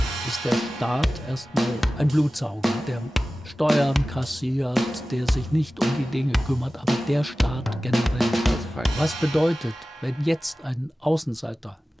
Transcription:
0.51 snare, open hi-hat
1.03 kick, open hi-hat
1.56 snare, open hi-hat
1.83 kick
2.10 open hi-hat
2.63 snare, open hi-hat
3.16 kick, open hi-hat
3.69 snare, open hi-hat
3.96 kick
4.22 open hi-hat
4.76 snare, open hi-hat
5.28 kick, open hi-hat
5.81 snare, open hi-hat
6.34 kick, open hi-hat
6.87 snare, open hi-hat
7.40 kick, high tom
7.66 mid tom
7.93 snare
8.06 kick
8.21 snare
8.33 snare
8.46 kick, snare
8.85 kick, crash

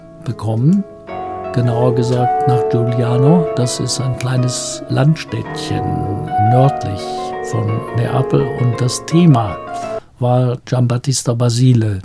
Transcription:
Already playing: A2 E3 A3 C#4 E4 A4
0.26 G#3
0.68 C#4 E4
1.07 F#1 F#2 C#5
1.27 E4
1.44 C#4 E5
1.63 A4 G#5
1.82 E4 A5
1.98 C#4
2.16 A3 F#5
2.35 A4
2.53 E4 E5
2.70 C#4
2.88 A3 C#5
3.05 A4 D5
3.26 C#2 E5
3.46 E4 C#5
3.63 C#4 B4
3.84 B3
3.99 E4 C#5
4.18 C#4
4.37 B3 D#5
4.56 C#4
4.72 E4
4.91 C#4
5.07 B3
5.27 C#4 B4
5.44 D#1 D#2 A#4
5.66 F#4
5.87 C#4
6.06 A#3
6.27 F#4 F#5
6.45 C#4 F5
6.63 A#3 D#5
6.82 C#4
6.98 F#4 C#5
7.17 C#4 C5
7.33 A#3 A#4
7.51 C#4 C5
7.68 A#1 C#5
7.87 F4 A#4
8.04 C#4 G#4
8.23 C4
8.39 F4 A#4
8.57 C#4 C#5
8.73 C4 C5
8.92 C#4
9.11 F4 C#5
9.29 C#4 D#5
9.48 C4 C#5
9.67 C#4 F5
9.82 A1 E5

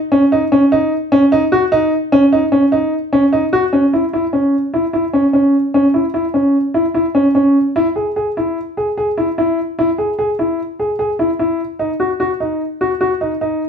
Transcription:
0.12 C#4
0.32 D#4
0.52 C#4
0.72 D#4
1.12 C#4
1.32 D#4
1.52 F#4
1.72 D#4
2.12 C#4
2.33 D#4
2.52 C#4
2.72 D#4
3.13 C#4
3.33 D#4
3.53 F#4
3.73 C#4
3.93 E4
4.13 E4
4.33 C#4
4.74 E4
4.93 E4
5.13 C#4
5.33 C#4
5.74 C#4
5.94 E4
6.14 E4
6.34 C#4
6.74 E4
6.94 E4
7.15 C#4
7.35 C#4
7.76 E4
7.96 G#4
8.16 G#4
8.37 E4
8.77 G#4
8.97 G#4
9.17 E4
9.38 E4
9.79 E4
9.98 G#4
10.19 G#4
10.39 E4
10.80 G#4
10.99 G#4
11.19 E4
11.39 E4
11.79 D#4
12.00 F#4
12.20 F#4
12.40 D#4
12.81 F#4
13.01 F#4
13.21 D#4
13.41 D#4

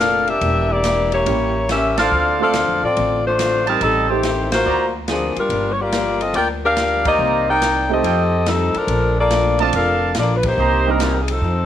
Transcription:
Already playing: F1 D4 A4 A#4 F5
0.00 A#2 F3 A3 D4, snare
0.27 D4 G4 A#4 E5, ride
0.41 E1 E3 A#3 D4 G4, ride
0.70 A#3 E4 G4 D5
0.84 E3 A#3 D4 G4, snare, hi-hat pedal, ride
1.12 A#3 E4 G4 C#5, ride
1.26 A1 A2 G3 A#3 C#4 E4 G4, ride
1.69 A2 G3 A#3 C#4 G4 A#4 E5, snare, hi-hat pedal, ride
1.97 D4 F4 A4 C5 D5 F5 A5, snare, ride
2.11 D2 D3 A3 C4 F4
2.39 A3 C4 D4 F4 A4 C5 F5
2.54 D3 A3 C4 F4, snare, hi-hat pedal, ride
2.69 F2
2.82 A2 C4 F4 A4 D5
2.97 A1 D3 A3 C4 F4, ride
3.26 A3 D4 F4 C5
3.39 D3 A3 C4 F4, snare, hi-hat pedal, ride
3.67 G3 C4 D#4 G4 A#4 C5 D#5 A5, ride
3.81 A1 A2 G3 C4 D#4 A4, ride
4.09 D#3 A3 C4 D#4 G4
4.23 A2 G3 C4 D#4, snare, hi-hat pedal, ride
4.52 A#3 F4 F#4 C5, snare, ride
4.65 D2 D3 A#3 C4 F#4 C5 D5 A#5
5.08 D3 F3 A#3 C4 D4 F#4 G#4, snare, hi-hat pedal, ride
5.36 G3 D4 F4 A#4, muted upright bass stroke, ride
5.49 G1 G2 F3 A#3 D4, ride
5.72 C#5
5.81 A#3 F4 G4 D5
5.92 G2 F3 A#3 D4, snare, hi-hat pedal, ride
6.21 C4 F4 A4 D#5, ride
6.33 D2 G2 F3 A#3 D4 F4 A#4 D5 G5, ride
6.65 D4 G4 A#4 F5
6.76 G2 F3 A#3 D4, snare, hi-hat pedal, ride
7.05 A#3 D#4 G4 C5 D5 D#5 F5 A#5, kick, ride
7.18 C2 C3 D#3 A#3 D4
7.49 D#4 A#4 D5 G5
7.62 C3 D#3 A#3 D4, snare, hi-hat pedal, ride
7.89 A3 C4 D#4 G4 A4
7.93 C4 D#5
8.03 F2 F3 A3 D#4 F4 G4 A4 D#5 G5, ride
8.46 F3 G3 A3 C4 D#4 G4 A4, snare, hi-hat pedal, ride
8.74 F3 D4 A4 A#4, muted upright bass stroke, ride
8.87 A#1 A#2 F3 A3 D4, ride
9.20 A#3 F4 A4 D5
9.31 A#2 F3 A3 D4, snare, hi-hat pedal, ride
9.59 A3 C4 D4 F4 A4 D5 D#5 A5, ride
9.73 F1 A#2 F3 A3 D4 A4 A#4 F5, ride
10.15 A#1 A#2 F3 A3 D4, snare, hi-hat pedal, ride
10.19 A#3 F4 A4 D5
10.36 B4
10.43 A#3 G4, kick, ride
10.47 D#4 C5
10.58 C2 C3 G3 A#3 D#4 G4 C5 D#5 A#5
10.87 G3 A#3 C4 D4 D#4 A#4
10.99 C3 G3 A#3 D#4, snare, hi-hat pedal, ride
11.20 G#4
11.28 F3, ride
11.32 C4 D#4 A4
11.41 F2 D#3 A3
11.46 C4

